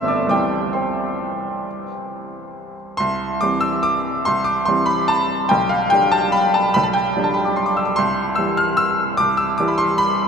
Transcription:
0.00 0.31 G1 medium
0.00 0.28 F3 soft
0.00 0.29 A3 soft
0.00 0.29 B3 soft
0.00 0.35 E5 medium
0.00 0.35 E6 loud
0.08 0.29 D5 medium
0.08 0.28 D6 medium
0.27 2.92 C2 medium
0.27 2.93 E3 soft
0.27 2.94 G3 soft
0.27 0.72 G5 medium
0.27 0.74 D6 medium
0.31 2.94 C4 soft
0.31 0.72 D5 medium
0.73 2.73 C5 soft
0.73 2.73 G5 soft
0.73 2.76 C6 medium
2.97 3.41 C2 medium
2.97 3.40 C6 loud
3.41 4.23 E3 soft
3.41 4.23 G3 soft
3.41 4.23 C4 medium
3.41 3.63 D6 loud
3.61 3.84 E6 loud
3.83 4.25 D6 loud
4.25 4.66 C2 medium
4.25 4.46 C6 loud
4.44 4.66 D6 loud
4.65 5.48 E3 soft
4.65 5.48 G3 medium
4.65 5.48 C4 medium
4.65 4.87 C6 medium
4.86 5.08 B5 loud
5.08 5.51 A5 loud
5.49 5.91 B1 medium
5.49 5.70 G5 loud
5.69 5.91 F5 loud
5.90 6.72 F3 soft
5.90 6.72 G3 soft
5.90 6.72 D4 medium
5.90 6.12 G5 loud
6.12 6.34 A5 loud
6.32 6.55 B5 loud
6.54 6.75 A5 medium
6.74 7.15 B1 medium
6.74 6.85 B5 loud
6.83 6.94 A5 medium
6.94 7.25 G5 loud
7.17 7.94 F3 soft
7.17 7.94 G3 medium
7.17 7.94 D4 medium
7.24 7.35 A5 medium
7.34 7.45 B5 medium
7.45 7.56 D6 medium
7.56 7.67 C6 medium
7.66 7.77 D6 medium
7.77 7.87 E6 medium
7.85 7.96 D6 medium
7.96 8.37 C2 medium
7.96 8.37 C6 loud
8.35 9.16 E3 medium
8.35 9.16 G3 soft
8.35 9.16 G4 medium
8.35 8.58 E6 loud
8.57 8.79 F6 loud
8.77 9.19 E6 loud
9.17 9.58 C2 medium
9.17 9.38 D6 loud
9.37 9.58 E6 loud
9.58 10.28 E3 medium
9.58 10.28 G3 medium
9.58 10.28 G4 medium
9.58 9.69 D6 loud
9.68 9.79 B5 medium
9.78 9.99 C6 loud
9.98 10.28 B5 loud

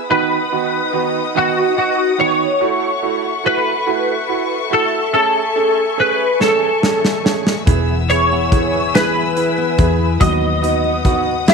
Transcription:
0.00 2.56 B4 medium
0.10 0.35 D#3 medium
0.10 0.36 B3 medium
0.10 0.35 D#4 medium
0.10 2.59 D#4 medium
0.10 0.36 F#4 loud
0.10 1.32 B4 loud
0.10 2.59 D#5 medium
0.10 5.09 F#5 medium
0.10 2.59 D#6 medium
0.52 0.77 D#3 medium
0.52 0.77 B3 medium
0.52 0.78 D#4 medium
0.52 0.78 F#4 medium
0.93 1.19 D#3 medium
0.93 1.19 B3 medium
0.93 1.19 D#4 medium
0.93 1.19 F#4 medium
1.35 1.61 D#3 loud
1.35 1.61 B3 medium
1.35 1.61 D#4 medium
1.35 1.61 F#4 medium
1.35 1.77 F#4 medium
1.76 2.02 D#4 medium
1.76 2.03 F#4 medium
1.76 2.21 F#4 medium
2.18 2.44 D#3 medium
2.18 2.44 B3 medium
2.18 2.44 D#4 medium
2.18 2.44 F#4 medium
2.18 3.46 C#5 loud
2.61 2.86 A3 medium
2.61 2.87 E4 medium
2.61 2.87 F#4 loud
2.61 7.64 A4 medium
2.61 7.64 E5 medium
2.61 7.64 C#6 medium
3.02 3.28 A3 medium
3.02 3.29 E4 medium
3.02 3.29 F#4 medium
3.44 3.70 A3 medium
3.44 3.70 E4 medium
3.44 3.70 F#4 medium
3.44 4.73 B4 loud
3.87 4.12 A3 medium
3.87 4.12 E4 medium
3.87 4.13 F#4 medium
4.29 4.54 E4 medium
4.29 4.55 F#4 medium
4.70 4.96 A3 medium
4.70 4.96 E4 medium
4.70 4.97 F#4 medium
4.70 5.12 A4 medium
5.13 5.39 A3 medium
5.13 5.39 C#4 medium
5.13 5.39 G#4 loud
5.13 6.00 A4 loud
5.13 7.65 G#5 medium
5.56 5.81 A3 medium
5.56 5.81 C#4 medium
5.56 5.81 G#4 medium
5.98 6.23 A3 medium
5.98 6.23 C#4 medium
5.98 6.24 G#4 medium
5.98 6.38 B4 loud
6.40 6.66 A3 medium
6.40 6.66 C#4 medium
6.40 6.66 G#4 medium
6.40 7.32 A4 medium
6.40 snare medium
6.82 7.08 C#4 medium
6.82 7.09 G#4 medium
6.82 snare medium
7.05 snare medium
7.24 7.50 A3 medium
7.24 7.51 C#4 medium
7.24 7.51 G#4 medium
7.24 snare medium
7.47 snare medium
7.66 9.75 E1 loud
7.66 8.93 E3 medium
7.66 7.93 B3 medium
7.66 7.93 E4 medium
7.66 7.93 G#4 loud
7.66 11.53 B4 medium
7.66 10.19 E5 medium
7.66 10.19 G#5 medium
7.66 10.19 E6 medium
7.66 kick loud
7.66 closed hi-hat loud
7.89 8.32 B3 medium
8.10 8.36 B3 medium
8.10 8.73 E4 medium
8.10 8.36 E4 medium
8.10 8.36 G#4 medium
8.10 8.94 C#5 loud
8.10 closed hi-hat medium
8.32 9.15 B3 medium
8.52 8.78 B3 medium
8.52 8.78 E4 medium
8.52 8.78 G#4 medium
8.52 9.77 G#4 medium
8.52 kick loud
8.52 closed hi-hat soft
8.74 9.35 E4 medium
8.94 10.20 E3 medium
8.94 9.20 B3 medium
8.94 9.20 E4 medium
8.94 9.21 G#4 loud
8.94 10.20 B4 loud
8.94 snare loud
8.94 closed hi-hat medium
9.16 9.57 B3 medium
9.36 9.62 E4 medium
9.36 9.98 E4 medium
9.36 9.63 G#4 medium
9.36 closed hi-hat medium
9.58 10.41 B3 medium
9.78 10.19 E2 loud
9.78 10.04 B3 medium
9.78 10.04 E4 medium
9.78 10.29 G#4 medium
9.78 10.05 G#4 medium
9.78 kick medium
9.78 closed hi-hat medium
9.99 10.29 E4 medium
10.20 11.53 D#2 loud
10.20 11.46 F#3 medium
10.20 10.46 B3 medium
10.20 10.46 D#4 medium
10.20 10.47 F#4 loud
10.20 11.51 D#5 loud
10.20 11.53 D#5 medium
10.20 11.53 F#5 medium
10.20 11.53 D#6 medium
10.20 kick loud
10.20 closed hi-hat loud
10.41 10.83 B3 medium
10.62 10.88 B3 medium
10.62 10.88 D#4 medium
10.62 11.24 D#4 medium
10.62 10.89 F#4 medium
10.62 closed hi-hat medium
10.84 11.53 B3 medium
11.05 11.31 B3 medium
11.05 11.31 D#4 medium
11.05 11.53 F#4 medium
11.05 11.31 F#4 medium
11.05 kick medium
11.05 closed hi-hat soft
11.25 11.53 D#4 medium
11.46 11.53 F#3 medium
11.46 11.53 B3 medium
11.46 11.53 D#4 medium
11.46 11.53 F#4 loud
11.46 snare loud
11.46 closed hi-hat medium

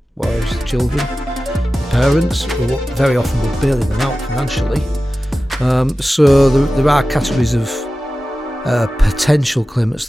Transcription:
0.23 1.53 D1 medium
0.23 0.49 C4 loud
0.23 0.26 C4 loud
0.23 0.49 E4 medium
0.23 0.49 F4 medium
0.23 0.49 A4 medium
0.23 0.49 D5 loud
0.23 kick loud
0.23 closed hi-hat medium
0.23 crash medium
0.42 0.46 E4 loud
0.42 closed hi-hat medium
0.51 0.61 C4 loud
0.51 0.61 E4 medium
0.51 0.61 F4 medium
0.51 0.54 F4 medium
0.51 0.61 A4 medium
0.51 0.61 D5 loud
0.51 kick medium
0.61 0.65 D4 medium
0.61 closed hi-hat medium
0.70 0.75 C4 medium
0.70 closed hi-hat medium
0.80 0.82 C4 loud
0.80 kick loud
0.80 open hi-hat loud
0.89 1.54 C4 loud
0.89 1.54 E4 medium
0.89 1.54 F4 medium
0.89 1.54 A4 medium
0.89 1.54 C5 loud
0.99 1.03 E4 loud
0.99 1.05 F5 medium
0.99 clap loud
0.99 closed hi-hat medium
0.99 crash soft
1.08 1.11 F4 medium
1.08 1.14 F5 medium
1.17 1.22 D4 medium
1.17 closed hi-hat medium
1.27 1.31 C4 medium
1.27 1.42 F5 medium
1.36 1.39 C4 loud
1.36 closed hi-hat medium
1.46 1.59 D5 loud
1.46 closed hi-hat medium
1.55 3.04 A#1 medium
1.55 1.60 F4 loud
1.55 closed hi-hat medium
1.65 1.67 A4 medium
1.74 2.00 C4 loud
1.74 1.78 D4 medium
1.74 2.00 F4 medium
1.74 2.00 A4 medium
1.74 2.00 A#4 medium
1.74 2.00 D5 loud
1.74 kick loud
1.74 closed hi-hat medium
1.74 crash soft
1.84 1.88 C4 medium
1.93 1.96 C4 loud
1.93 closed hi-hat medium
2.02 2.12 C4 loud
2.02 2.12 F4 medium
2.02 2.12 A4 medium
2.02 2.12 A#4 medium
2.02 2.29 C5 medium
2.02 2.12 D5 loud
2.12 2.16 F4 loud
2.12 closed hi-hat medium
2.21 2.24 A4 medium
2.21 closed hi-hat medium
2.31 2.35 D4 medium
2.31 2.37 A4 medium
2.31 kick loud
2.31 open hi-hat loud
2.40 3.23 C4 loud
2.40 2.44 C4 medium
2.40 3.23 F4 medium
2.40 3.23 A4 medium
2.40 2.46 A4 medium
2.40 3.23 A#4 medium
2.40 3.23 C5 loud
2.49 2.52 C4 loud
2.49 2.64 A4 loud
2.49 clap loud
2.49 closed hi-hat medium
2.49 crash soft
2.68 2.73 F4 loud
2.68 2.83 C5 loud
2.68 closed hi-hat medium
2.78 2.80 A4 medium
2.87 2.92 D4 medium
2.87 closed hi-hat medium
2.97 3.01 C4 medium
2.97 3.29 C5 medium
2.97 closed hi-hat medium
3.06 3.09 C4 loud
3.06 closed hi-hat medium
3.23 4.55 D1 medium
3.23 4.52 C4 medium
3.23 3.51 C4 loud
3.23 4.53 D#4 medium
3.23 3.51 D#4 medium
3.23 3.29 D#4 loud
3.23 4.53 F#4 medium
3.23 3.51 F#4 medium
3.23 3.51 A4 medium
3.23 4.54 A4 medium
3.23 3.51 D5 loud
3.23 4.54 D5 loud
3.23 kick loud
3.23 closed hi-hat medium
3.23 crash soft
3.35 3.37 F#4 medium
3.44 3.48 D4 medium
3.44 closed hi-hat medium
3.53 3.63 C4 loud
3.53 3.58 C4 medium
3.53 3.63 D#4 medium
3.53 3.63 F#4 medium
3.53 3.63 A4 medium
3.53 3.63 D5 loud
3.53 kick medium
3.63 3.65 C4 loud
3.63 closed hi-hat medium
3.72 closed hi-hat medium
3.82 3.86 D#4 loud
3.82 kick loud
3.82 open hi-hat medium
3.91 4.56 C4 loud
3.91 4.56 D#4 medium
3.91 4.56 F#4 medium
3.91 3.94 F#4 medium
3.91 4.56 A4 medium
3.91 4.56 C5 loud
4.00 4.05 D4 medium
4.00 4.06 F#5 medium
4.00 clap loud
4.00 closed hi-hat medium
4.00 crash soft
4.10 4.14 C4 medium
4.10 4.16 F#5 medium
4.19 4.22 C4 loud
4.19 closed hi-hat medium
4.29 4.43 F#5 loud
4.38 4.43 D#4 loud
4.38 closed hi-hat medium
4.47 4.50 F#4 medium
4.47 4.61 D5 medium
4.47 closed hi-hat medium
4.56 6.06 G1 medium
4.56 4.94 B3 medium
4.56 4.61 D4 medium
4.56 4.95 E4 medium
4.56 4.95 F4 medium
4.56 4.95 A4 medium
4.56 4.95 D5 loud
4.56 closed hi-hat medium
4.66 4.71 B3 medium
4.76 kick loud
4.76 closed hi-hat medium
4.76 crash soft
4.95 closed hi-hat medium
5.14 closed hi-hat medium
5.23 closed hi-hat medium
5.32 kick loud
5.32 open hi-hat medium
5.51 clap loud
5.51 closed hi-hat medium
5.51 crash soft
5.70 closed hi-hat medium
5.89 closed hi-hat medium
5.99 closed hi-hat medium
6.08 closed hi-hat medium
6.24 7.36 D1 loud
6.24 9.22 C4 medium
6.24 6.44 C4 loud
6.24 9.25 C4 medium
6.24 9.24 D#4 medium
6.24 9.25 D#4 medium
6.24 9.25 F#4 medium
6.24 9.25 A4 medium
6.24 9.25 D5 loud
6.24 kick loud
6.24 crash medium
6.28 9.27 A4 medium
6.28 9.28 D5 medium
7.21 snare medium
7.31 snare medium
7.40 kick loud

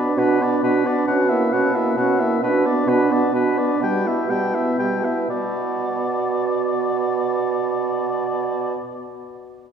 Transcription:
0.00 0.12 B2 soft
0.00 0.20 B3 soft
0.00 0.18 D4 soft
0.00 0.20 D5 soft
0.17 0.57 B2 soft
0.17 0.43 D4 soft
0.17 0.42 F#4 soft
0.17 0.44 B4 soft
0.40 0.63 B3 soft
0.40 0.63 D4 soft
0.40 0.63 D5 soft
0.63 1.03 B2 soft
0.63 0.87 D4 soft
0.63 0.86 F#4 soft
0.63 0.88 B4 soft
0.85 1.08 B3 soft
0.85 1.07 D4 soft
0.85 1.07 D5 soft
1.07 1.47 B2 soft
1.07 1.32 C#4 soft
1.07 1.33 F#4 soft
1.07 1.31 F#5 soft
1.30 1.54 A#3 soft
1.30 1.56 E4 soft
1.30 1.55 E5 soft
1.52 1.92 B2 medium
1.52 1.77 C#4 soft
1.52 1.78 F#4 soft
1.52 1.77 F#5 soft
1.75 1.97 A#3 soft
1.75 1.98 E4 soft
1.75 1.98 E5 soft
1.97 2.36 B2 soft
1.97 2.23 C#4 soft
1.97 2.22 F#4 soft
1.97 2.21 F#5 soft
2.20 2.43 A#3 soft
2.20 2.42 E4 soft
2.20 2.42 E5 soft
2.42 2.82 B2 soft
2.42 2.68 D4 soft
2.42 2.67 F#4 soft
2.42 2.68 B4 soft
2.66 2.90 B3 soft
2.66 2.89 D4 soft
2.66 2.90 D5 soft
2.87 3.28 B2 soft
2.87 3.13 D4 soft
2.87 3.13 F#4 soft
2.87 3.14 B4 soft
3.11 3.34 B3 soft
3.11 3.34 D4 soft
3.11 3.35 D5 soft
3.33 3.75 B2 soft
3.33 3.60 D4 soft
3.33 3.60 F#4 soft
3.33 3.60 B4 soft
3.58 3.82 B3 soft
3.58 3.81 D4 soft
3.58 3.82 D5 soft
3.81 4.23 B2 soft
3.81 4.08 G3 soft
3.81 4.07 G4 soft
3.81 4.09 G5 soft
4.05 4.32 B3 soft
4.05 4.30 E4 soft
4.05 4.32 E5 soft
4.28 4.73 B2 soft
4.28 4.56 G3 soft
4.28 4.55 G4 soft
4.28 4.57 G5 soft
4.53 4.79 B3 soft
4.53 4.78 E4 soft
4.53 4.79 E5 soft
4.78 5.24 B2 soft
4.78 5.06 G3 soft
4.78 5.06 G4 soft
4.78 5.07 G5 soft
5.04 5.30 B3 soft
5.04 5.30 E4 soft
5.04 5.30 E5 soft
5.29 8.75 B2 soft
5.29 8.77 B3 soft
5.29 8.76 F#4 soft
5.29 8.77 D5 soft

